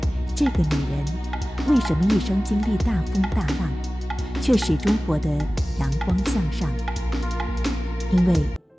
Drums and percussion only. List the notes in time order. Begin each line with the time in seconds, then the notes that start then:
0.03 kick, closed hi-hat
0.29 closed hi-hat
0.37 closed hi-hat
0.46 low woodblock
0.55 kick
0.64 closed hi-hat
0.72 snare, closed hi-hat
1.07 closed hi-hat
1.24 closed hi-hat
1.33 low woodblock
1.42 closed hi-hat
1.59 snare
1.68 closed hi-hat
1.76 closed hi-hat
1.85 low woodblock
2.03 closed hi-hat
2.11 snare, closed hi-hat
2.45 closed hi-hat
2.63 closed hi-hat, low woodblock
2.80 kick, closed hi-hat
3.07 closed hi-hat
3.15 closed hi-hat
3.24 low woodblock
3.32 kick
3.41 closed hi-hat
3.49 snare, closed hi-hat
3.84 closed hi-hat
4.01 closed hi-hat
4.10 low woodblock
4.19 closed hi-hat
4.36 snare
4.53 closed hi-hat
4.62 low woodblock
4.80 closed hi-hat
4.88 snare, closed hi-hat
5.23 closed hi-hat
5.40 closed hi-hat, low woodblock
5.57 kick, closed hi-hat, crash
5.84 closed hi-hat
5.92 closed hi-hat
6.01 low woodblock
6.10 kick
6.18 closed hi-hat
6.27 snare, closed hi-hat
6.61 closed hi-hat
6.79 closed hi-hat
6.88 low woodblock
6.96 closed hi-hat
7.13 snare
7.23 closed hi-hat
7.31 closed hi-hat
7.40 low woodblock
7.57 closed hi-hat
7.66 snare, closed hi-hat
8.00 closed hi-hat
8.18 closed hi-hat, low woodblock
8.35 kick, closed hi-hat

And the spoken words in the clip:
这个女人为什么一生经历大风大浪，却始终活得阳光向上？因为，